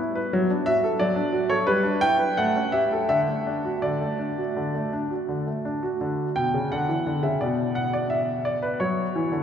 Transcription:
Already playing: E4
0.15 B4
0.33 F#3
0.50 D4
0.66 F#4 E5
0.84 A4
1.00 F#3 D5
1.16 D4
1.32 F#4
1.50 A4 C#5
1.67 G3 B4
1.83 D4
2.01 E4 G5
2.19 B4
2.37 A3 F#5
2.56 C#4
2.72 G4 E5
2.92 A4
3.09 D3 E5
3.28 A3
3.47 D4
3.65 F#4
3.82 D3 D5
4.01 A3
4.19 D4
4.38 F#4
4.56 D3
4.75 A3
4.93 D4
5.11 F#4
5.29 D3
5.47 A3
5.65 D4
5.83 F#4
6.01 D3 F#4
6.36 B2 G5
6.54 C#3
6.72 D3 F#5
6.88 E3
7.07 D3
7.23 C#3 E5
7.41 B2 F#4 D5
7.75 F#5
7.93 D5
8.10 E5
8.45 D5
8.62 B4
8.80 F#3 F#4 C#5
9.15 E3
9.32 D3

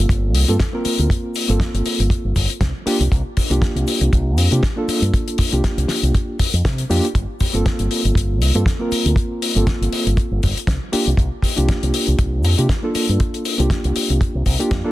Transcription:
Already playing: A#3 C4 F4 A4
0.09 kick, closed hi-hat, shaker
0.34 C2, open hi-hat, shaker
0.48 G2 A#3 C4 F4 A4, closed hi-hat, shaker
0.60 kick, snare, closed hi-hat, shaker
0.73 A#3 C4 F4 A#4
0.85 muted fingered electric bass stroke, open hi-hat, shaker
0.98 D2, closed hi-hat, shaker
1.10 kick, closed hi-hat, shaker
1.35 open hi-hat, shaker
1.48 G1 A#3 C4 F4 A4, closed hi-hat, shaker
1.60 kick, snare, closed hi-hat, shaker
1.74 G1, closed hi-hat
1.86 open hi-hat, shaker
1.99 G1, closed hi-hat, shaker
2.10 kick, closed hi-hat, shaker
2.24 G1
2.36 G1, kick, open hi-hat, shaker
2.50 closed hi-hat, shaker
2.61 C2, kick, snare, closed hi-hat, shaker
2.86 A#3 D4 F4 G4, muted fingered electric bass stroke, open hi-hat, shaker
3.00 C2, closed hi-hat, shaker
3.12 C2, kick, closed hi-hat, shaker
3.37 kick, open hi-hat, shaker
3.50 C2 A#3 D4 F4 G4, closed hi-hat, shaker
3.62 kick, snare, closed hi-hat, shaker
3.75 C2, closed hi-hat
3.88 open hi-hat, shaker
4.01 C2, closed hi-hat, shaker
4.13 C2, kick, closed hi-hat, shaker
4.37 F2, open hi-hat, shaker
4.51 C3 A#3 D4 F4 G4, closed hi-hat, shaker
4.63 kick, snare, closed hi-hat, shaker
4.76 A#3 D4 F4 A4
4.88 muted fingered electric bass stroke, open hi-hat, shaker
5.02 G2, closed hi-hat, shaker
5.14 kick, closed hi-hat, shaker
5.28 closed hi-hat
5.38 kick, open hi-hat, shaker
5.52 C2 A#3 D4 F4 G4, closed hi-hat, shaker
5.64 kick, snare, closed hi-hat, shaker
5.77 C2, closed hi-hat
5.88 snare, open hi-hat, shaker
6.03 C2, closed hi-hat, shaker
6.15 kick, closed hi-hat, shaker
6.39 kick, open hi-hat, shaker
6.53 F2, closed hi-hat, shaker
6.65 C3, kick, snare, closed hi-hat, shaker
6.78 closed hi-hat
6.90 F2 A#3 D4 F4 G4, open hi-hat, shaker
7.04 closed hi-hat, shaker
7.15 G1, kick, closed hi-hat, shaker
7.40 kick, open hi-hat, shaker
7.53 G1 A#3 C4 F4 A4, closed hi-hat, shaker
7.66 kick, snare, closed hi-hat, shaker
7.79 G1, closed hi-hat
7.91 open hi-hat, shaker
8.04 G1, closed hi-hat, shaker
8.15 G1, kick, closed hi-hat, shaker
8.41 C2, open hi-hat, shaker
8.55 G2 A#3 C4 F4 A4, closed hi-hat, shaker
8.66 kick, snare, closed hi-hat, shaker
8.79 A#3 C4 F4 A#4
8.91 muted fingered electric bass stroke, open hi-hat, shaker
9.05 D2, closed hi-hat, shaker
9.16 kick, closed hi-hat, shaker
9.42 open hi-hat, shaker
9.55 G1 A#3 C4 F4 A4, closed hi-hat, shaker
9.67 kick, snare, closed hi-hat, shaker
9.81 G1, closed hi-hat
9.93 open hi-hat, shaker
10.06 G1, closed hi-hat, shaker
10.17 kick, closed hi-hat, shaker
10.31 G1
10.43 G1, kick, open hi-hat, shaker
10.56 muted fingered electric bass stroke, closed hi-hat, shaker
10.67 C2, kick, snare, closed hi-hat, shaker
10.92 A#3 D4 F4 G4, muted fingered electric bass stroke, open hi-hat, shaker
11.07 C2, closed hi-hat, shaker
11.17 C2, kick, closed hi-hat, shaker
11.42 kick, open hi-hat, shaker
11.56 C2 A#3 D4 F4 G4, closed hi-hat, shaker
11.69 kick, snare, closed hi-hat, shaker
11.83 C2, closed hi-hat
11.94 open hi-hat, shaker
12.07 C2, closed hi-hat, shaker
12.19 kick, closed hi-hat, shaker
12.44 F2, open hi-hat, shaker
12.58 C3 A#3 D4 F4 G4, closed hi-hat, shaker
12.69 kick, snare, closed hi-hat, shaker
12.82 A#3 D4 F4 A4
12.95 muted fingered electric bass stroke, open hi-hat, shaker
13.09 G2, closed hi-hat, shaker
13.20 kick, closed hi-hat, shaker
13.34 closed hi-hat
13.45 open hi-hat, shaker
13.58 C2 A#3 D4 F4 G4, closed hi-hat, shaker
13.70 kick, snare, closed hi-hat, shaker
13.84 C2, closed hi-hat
13.96 open hi-hat, shaker
14.10 C2, closed hi-hat, shaker
14.21 kick, closed hi-hat, shaker
14.35 C2
14.46 C2, kick, open hi-hat, shaker
14.59 A#3 D4 F4 G4, closed hi-hat, shaker
14.71 F2, kick, snare, closed hi-hat, shaker
14.84 A#3 D4 F4 A4

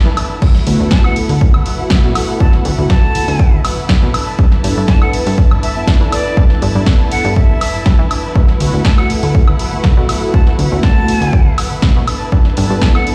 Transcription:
Already playing: E3 B3 D4 E4 A4 B4 A5
0.06 E3
0.17 E3 B3 D4 A4, open hi-hat, high woodblock
0.30 B3 D4 A4
0.42 D2 F#3 B3 E4 A4 B4 F#5, kick, crash
0.55 snare
0.67 D2 A3 B3 E4 F#4, open hi-hat
0.79 D2 A3 B3 E4 A4
0.91 F#3 B3 E4 A4 A5, kick, snare
1.04 A3 B3 E4 F#4 A4 F#5, high woodblock
1.16 D2 A3 B3 E4 A4, open hi-hat
1.29 D2 B3 E4 A4, open hi-hat
1.41 kick
1.54 B3 E4 A4, high woodblock
1.66 F#3 B3 E4 A4, open hi-hat
1.79 D2 A3 B3 E4 F#4
1.90 D2 F#3 B3 E4 A4, kick, snare
2.03 B2 A3 B3 E4 F#4
2.15 F#3 B3 E4 A4, open hi-hat, high woodblock
2.29 B3 E4 A4
2.40 D2 F#3 B3 E4 A4 A5, kick
2.53 D2, snare
2.65 D2 A3 B3 E4 F#4, open hi-hat
2.78 D2 A3 B3 E4 F#4 A4
2.90 F#3 B3 E4 A4 A5, kick, snare
3.03 A3 B3 E4 F#4 A4
3.15 D2 A3 B3 E4 F#4, open hi-hat
3.27 D2 B3 E4 A4, open hi-hat
3.39 kick
3.52 B3 E4 A4
3.64 F#3 B3 E4 A4, open hi-hat, high woodblock
3.77 D2 B3 E4 A4
3.89 D2 F#3 B3 E4 A4, kick, snare
4.03 B2
4.14 E3 B3 D4 A4 A5, open hi-hat, high woodblock
4.27 B3 D4 A4
4.39 G2 E3 B3 D4 A4, kick
4.52 snare
4.63 G2 B3 D4 E4 A4, open hi-hat
4.77 G2 B3 D4 E4 A4 B4
4.88 E3 B3 D4 A5, kick, snare
5.01 B3 D4 E4 A4 F#5, high woodblock
5.13 G2 B3 D4 E4 B4, open hi-hat
5.26 G2 B3 D4 A4, open hi-hat
5.38 kick
5.51 B3 D4 A4, high woodblock
5.62 E3 B3 D4 A4 E5, open hi-hat
5.76 G2 B3 D4 E4 A4 E5
5.87 G2 E3 B3 D4 A4, kick, snare
6.00 E3 B3 D4 E4 A4
6.12 E3 B3 D4 A4 D5, open hi-hat, high woodblock
6.25 B3 D4 A4
6.37 G2 E3 B3 D4 A4, kick
6.50 G2, snare
6.62 G2 B3 D4 E4 A4, open hi-hat
6.75 G2 B3 D4 E4 A4
6.86 E3 B3 D4 A4, kick, snare
7.00 B3 D4 E4 A4
7.11 G2 B3 D4 E4 A4 F#5, open hi-hat
7.25 G2 B3 D4 A4, open hi-hat
7.36 E5, kick
7.49 B3 D4 A4
7.61 E3 B3 D4 A4, open hi-hat, high woodblock
7.74 G2 B3 D4 A4
7.86 G2 E3 B3 D4 A4, kick, snare
7.99 E3
8.11 E3 B3 D4 A4, open hi-hat, high woodblock
8.24 B3 D4 A4
8.35 D2 F#3 B3 E4 A4 F#5, kick
8.48 snare
8.60 D2 A3 B3 E4 F#4, open hi-hat
8.73 D2 A3 B3 E4 A4
8.85 F#3 B3 E4 A4 A5, kick, snare
8.98 A3 B3 E4 F#4 A4 F#5, high woodblock
9.09 D2 A3 B3 E4 A4, open hi-hat
9.23 D2 B3 E4 A4, open hi-hat
9.35 kick
9.48 B3 E4 A4, high woodblock
9.59 F#3 B3 E4 A4, open hi-hat
9.72 D2 A3 B3 E4 F#4 A4
9.84 D2 F#3 B3 E4 A4, kick, snare
9.97 B2 A3 B3 E4 F#4
10.09 F#3 B3 E4 A4, open hi-hat, high woodblock
10.23 B3 E4 A4
10.34 D2 F#3 B3 E4 A4 A5, kick
10.47 D2, snare
10.58 D2 A3 B3 E4 F#4, open hi-hat
10.71 D2 A3 B3 E4 F#4 A4
10.83 F#3 B3 E4 A4 A5, kick, snare
10.96 A3 B3 E4 F#4 A4
11.07 D2 A3 B3 E4 F#4, open hi-hat
11.21 D2 B3 E4 A4, open hi-hat
11.33 kick
11.46 B3 E4 A4
11.57 F#3 B3 E4 A4, open hi-hat, high woodblock
11.71 D2 B3 E4 A4
11.82 D2 F#3 B3 E4 A4, kick, snare
11.96 B2
12.07 E3 B3 D4 A4 A5, open hi-hat, high woodblock
12.20 B3 D4 A4
12.32 G2 E3 B3 D4 A4, kick
12.45 snare
12.56 G2 B3 D4 E4 A4, open hi-hat
12.69 G2 B3 D4 E4 A4 B4
12.81 E3 B3 D4 A4 A5, kick, snare
12.94 B3 D4 E4 A4 F#5, high woodblock
13.06 G2 B3 D4 E4 B4, open hi-hat

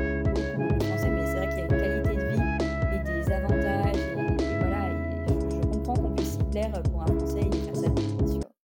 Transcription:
Already playing: C#2 C#3 G#3 E4 C#5
0.25 C#2 E5, kick
0.36 C#5, snare
0.56 C#3 G#3 G#5
0.60 E4
0.68 G#2 C#3 G#3, kick
0.73 E4
0.80 E5, snare
1.02 C#2 C#3 G#3, kick
1.06 E4
1.68 C#2 C#3 G#3 C#5, kick
1.73 E4
2.04 C#2 E5, kick
2.15 C#5
2.27 C#3
2.35 C#2 C#3 G#3 G#5, kick
2.39 E4
2.60 E5, snare
2.82 C#2, kick
3.04 D#5
3.27 C#2 C#5, kick
3.47 C#2 C#3 G#3 C#5, kick
3.52 E4
3.71 G#2
3.83 C#2 E5, kick
3.94 C#5, snare
4.14 C#3 G#3 G#5
4.18 E4
4.26 C#2 C#3 G#3, kick
4.30 E4
4.39 E5, snare
4.51 G#2
4.60 E2 C#3 G#3, kick
4.64 E4
5.26 C#2 C#3 G#3, kick, closed hi-hat
5.31 E4
5.40 closed hi-hat
5.51 closed hi-hat
5.63 C#2, kick, closed hi-hat
5.73 closed hi-hat
5.85 closed hi-hat
5.94 C#2 C#3 G#3, kick, closed hi-hat
5.98 E4
6.18 snare, closed hi-hat
6.30 G#2, closed hi-hat
6.40 C#2, kick
6.52 closed hi-hat
6.62 closed hi-hat
6.75 closed hi-hat
6.85 C#2, kick, closed hi-hat
7.05 C#2 C#3 G#3, kick, closed hi-hat
7.10 E4
7.19 closed hi-hat
7.30 closed hi-hat
7.42 C#2, kick, closed hi-hat
7.52 snare, closed hi-hat
7.64 closed hi-hat
7.73 C#3 G#3, open hi-hat
7.77 E4
7.85 G#2 C#3 G#3, kick
7.89 E4
7.97 snare, closed hi-hat
8.09 closed hi-hat
8.18 C#2 C#3 G#3, kick
8.22 E4
8.31 closed hi-hat

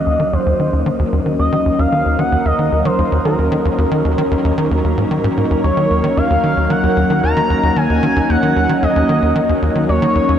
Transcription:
Already playing: F#3 A#3 C#4 D#4 A#4 D#5
0.06 D#2
0.20 D#3
0.33 D#2 C5
0.46 D#2
0.60 D#3
0.73 D#2
0.86 D#3
0.99 D#2
1.12 D#2
1.26 D#3
1.39 D#2 D#5
1.52 D#3
1.66 D#2
1.79 D#2 F5
1.92 D#3
2.06 D#2
2.19 D#3 F#5
2.32 D#2
2.45 D#2 D#5
2.59 D#3
2.72 D#2
2.85 D#3 C5
2.98 D#2
3.12 D#2
3.25 D#3 A#4
3.38 D#2
3.52 D#3
3.65 D#2
3.78 D#2
3.91 D#3
4.05 D#2
4.18 D#3
4.31 D#2
4.44 D#2
4.58 D#3
4.71 D#2
4.84 D#2
4.97 G#2
5.11 D#3
5.24 G#2
5.37 G#2
5.51 D#2
5.64 D#2 C#5
5.77 D#3
5.90 D#2
6.04 D#3
6.17 D#2 F5
6.30 D#2
6.43 D#3
6.57 D#2
6.70 D#3 F#5
6.83 D#2
6.97 D#2
7.10 D#3
7.23 D#2 A#5
7.37 D#3
7.50 D#2
7.63 D#2
7.76 D#3 G#5
7.90 D#2
8.03 D#3
8.16 D#2
8.29 D#2 F#5
8.43 D#3
8.56 D#2
8.69 D#3
8.82 D#2 D#5
8.96 D#2
9.09 D#3
9.22 D#2
9.35 D#3
9.49 D#2
9.62 D#2
9.75 D#3
9.89 D#2 C#5
10.02 D#3
10.15 D#2
10.29 D#2

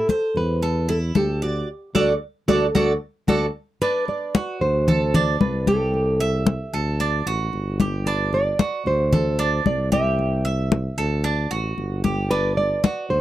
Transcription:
Already playing: A4
0.09 C5, high conga
0.35 E2 B4, high conga
0.62 A4, high conga
0.89 E4 A4, high conga
1.15 D2 G4 A4, high conga
1.42 F#4 D5
1.95 D2 F#4 A4 D5, high conga
2.48 D2 F#4 A4 D5, high conga
2.75 D2 F#4 A4 D5, high conga
3.28 D2 F#4 A4 D5, high conga
3.82 D4 B4, high conga
4.08 D5, high conga
4.35 F#4, high conga
4.61 D2 C5, high conga
4.88 A4, high conga, low conga
5.14 D4, high conga, low conga
5.40 C2 B4, high conga
5.67 G4 A4, high conga
5.94 high conga
6.20 E5, high conga
6.39 G4
6.47 high conga
6.73 D2 A4, high conga
7.00 D4, high conga
7.26 A1 F#4, high conga
7.53 G1, high conga
7.80 G4, high conga
8.06 D4 B4, high conga
8.33 D5, high conga
8.59 F#4, high conga
8.85 D2 C5, high conga
9.13 A4, high conga, low conga
9.39 D4, high conga
9.65 C2 D5, high conga
9.92 G4 E5, high conga
10.19 high conga
10.45 E5, high conga
10.72 high conga
10.98 D2 A4, high conga
11.24 D4, high conga
11.51 A1 F#4, high conga
11.77 G1, high conga
12.04 G4, high conga
12.31 D4 B4, high conga
12.57 D5, high conga
12.84 F#4, high conga
13.10 D2 C5, high conga

